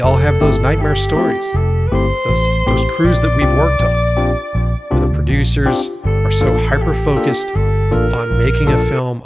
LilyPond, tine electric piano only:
\new Staff \with { instrumentName = "Tine electric piano" } { \time 4/4 \key f \major \tempo 4 = 80 r8 <a c' e' g'>16 r8. <a c' e' g'>16 r8. <a c' e' g'>16 r8. <a c' e' g'>16 <e' g'>16 | r8 <c' d' f' g'>16 r8. <c' d' f' g'>16 r8. <c' d' f' g'>16 r8. <c' d' f' g'>16 <f' g'>16 | r8 <bes d' f' a'>16 r8. <bes d' f' a'>16 r8. <bes d' f' a'>16 r8. <bes d' f' a'>16 r16 | }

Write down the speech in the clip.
all have those nightmare stories, those, those crews that we've worked on, where the producers are so hyper focused on making a film,